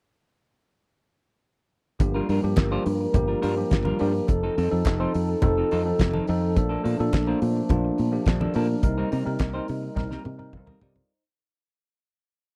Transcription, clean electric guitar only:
2.00 muted clean electric guitar stroke soft
2.14 2.27 G3 medium
2.14 2.29 D4 medium
2.14 2.29 F4 medium
2.14 2.29 A#4 medium
2.29 2.41 G3 medium
2.29 2.41 D4 medium
2.29 2.41 F4 medium
2.29 2.41 A#4 medium
2.57 muted clean electric guitar stroke soft
2.72 2.85 G3 medium
2.72 2.85 D4 medium
2.72 2.86 F4 medium
2.72 2.86 C5 medium
2.86 muted clean electric guitar stroke soft
3.01 muted clean electric guitar stroke soft
3.14 muted clean electric guitar stroke soft
3.28 3.40 G3 soft
3.28 3.41 D4 medium
3.28 3.40 F4 medium
3.28 3.40 A#4 medium
3.41 3.57 G3 medium
3.41 3.57 D4 medium
3.41 3.56 F4 medium
3.41 3.56 A#4 loud
3.57 muted clean electric guitar stroke soft
3.70 muted clean electric guitar stroke soft
3.85 3.99 G3 medium
3.85 3.99 D4 medium
3.85 4.00 F4 medium
3.85 3.99 A#4 medium
4.00 4.12 G3 medium
4.00 4.12 D4 medium
4.00 4.12 F4 medium
4.00 4.12 A#4 medium
4.14 muted clean electric guitar stroke soft
4.29 muted clean electric guitar stroke soft
4.43 4.56 F3 medium
4.43 4.56 C4 medium
4.43 4.57 D#4 medium
4.43 4.57 A4 medium
4.57 4.69 F3 medium
4.57 4.69 C4 medium
4.57 4.69 D#4 medium
4.57 4.69 A4 medium
4.71 muted clean electric guitar stroke soft
4.85 muted clean electric guitar stroke soft
5.00 5.13 F3 medium
5.00 5.14 C4 medium
5.00 5.14 D#4 medium
5.00 5.15 C5 medium
5.29 muted clean electric guitar stroke soft
5.43 muted clean electric guitar stroke soft
5.57 5.70 F3 medium
5.57 5.69 C4 medium
5.57 5.69 D#4 medium
5.57 5.69 A4 medium
5.71 5.86 F3 medium
5.71 5.85 C4 medium
5.71 5.84 D#4 medium
5.71 5.84 A4 medium
5.85 muted clean electric guitar stroke soft
6.14 6.27 F3 medium
6.14 6.27 C4 medium
6.14 6.27 D#4 medium
6.14 6.28 A4 medium
6.41 muted clean electric guitar stroke soft
6.56 muted clean electric guitar stroke soft
6.69 6.82 F3 medium
6.69 6.83 A#3 medium
6.69 6.83 D4 medium
6.69 6.84 A4 medium
6.83 6.96 F3 medium
6.83 6.96 A#3 medium
6.83 6.96 D4 medium
6.83 6.96 A4 medium
7.00 muted clean electric guitar stroke soft
7.13 muted clean electric guitar stroke soft
7.27 7.41 F3 medium
7.27 7.41 A#3 medium
7.27 7.41 D4 medium
7.27 7.42 A#4 medium
7.42 muted clean electric guitar stroke soft
7.56 muted clean electric guitar stroke soft
7.70 muted clean electric guitar stroke soft
7.85 muted clean electric guitar stroke soft
8.13 muted clean electric guitar stroke soft
8.27 muted clean electric guitar stroke soft
8.41 8.54 F3 medium
8.41 8.54 A#3 medium
8.41 8.55 D4 medium
8.41 8.55 A4 medium
8.55 8.67 F3 medium
8.55 8.67 A#3 medium
8.55 8.67 D4 medium
8.55 8.67 A4 medium
8.69 muted clean electric guitar stroke soft
8.83 muted clean electric guitar stroke soft
8.98 9.10 G3 medium
8.98 9.11 C4 medium
8.98 9.11 D#4 medium
8.98 9.12 A#4 medium
9.11 9.23 G3 medium
9.11 9.24 C4 medium
9.11 9.24 D#4 medium
9.11 9.24 A#4 medium
9.40 muted clean electric guitar stroke soft
9.54 9.67 G3 medium
9.54 9.68 C4 medium
9.54 9.68 D#4 medium
9.54 9.69 C5 medium
9.70 muted clean electric guitar stroke soft
9.83 muted clean electric guitar stroke soft
9.96 muted clean electric guitar stroke soft
10.11 10.24 G3 medium
10.11 10.24 C4 medium
10.11 10.24 D#4 medium
10.11 10.24 A#4 medium
10.25 muted clean electric guitar stroke soft
10.39 muted clean electric guitar stroke soft
10.53 muted clean electric guitar stroke soft
10.67 10.80 G3 medium
10.67 10.80 C4 medium
10.67 10.81 D#4 medium
10.67 10.81 A#4 medium
10.81 10.93 G3 medium
10.81 10.94 C4 medium
10.81 10.94 D#4 medium
10.81 10.94 A#4 medium
10.96 muted clean electric guitar stroke soft

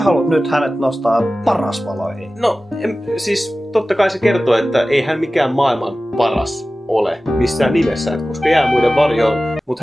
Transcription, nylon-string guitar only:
0.00 1.13 C#3 medium
0.00 1.19 A#3 soft
0.00 1.14 C#4 medium
0.06 1.19 F4 soft
1.19 4.17 G#2 medium
1.19 3.07 A#4 medium
1.58 4.18 C4 soft
2.71 4.18 D#4 medium
3.08 4.22 A#4 soft
4.22 7.25 A#2 medium
4.22 6.12 A#4 medium
4.60 7.21 C4 soft
5.75 7.21 F4 soft
6.13 7.21 G4 soft
7.26 9.59 D#2 medium
7.26 7.62 A#3 medium
7.26 9.59 D#4 medium
7.26 9.59 G4 medium
7.62 7.82 G#3 soft
7.82 9.59 A#3 soft
8.77 9.59 D#3 medium

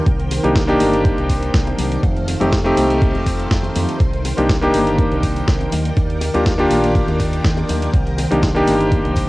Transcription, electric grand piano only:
0.44 0.61 A#3 medium
0.44 0.61 D4 medium
0.44 0.61 D#4 medium
0.44 0.62 G4 medium
0.67 2.01 A#3 loud
0.67 2.02 D4 loud
0.67 2.02 D#4 loud
0.67 2.02 G4 loud
2.40 2.58 A3 medium
2.40 2.58 C4 medium
2.40 2.58 D#4 medium
2.40 2.58 G4 medium
2.64 3.98 A3 loud
2.64 3.98 C4 medium
2.64 3.99 D#4 medium
2.64 3.99 G4 loud
4.37 4.55 A#3 medium
4.37 4.55 D4 medium
4.37 4.55 D#4 medium
4.37 4.55 G4 medium
4.61 5.70 A#3 loud
4.61 5.71 D4 medium
4.61 5.71 D#4 medium
4.61 5.71 G4 loud
6.34 6.51 A#3 medium
6.34 6.52 D4 medium
6.34 6.52 F4 medium
6.34 6.52 G4 medium
6.58 7.92 A#3 loud
6.58 7.92 D4 medium
6.58 7.92 F4 medium
6.58 7.93 G4 loud
8.31 8.48 A#3 medium
8.31 8.48 D4 medium
8.31 8.48 D#4 medium
8.31 8.48 G4 medium
8.54 9.28 A#3 loud
8.54 9.28 D4 medium
8.54 9.28 D#4 medium
8.54 9.28 G4 loud

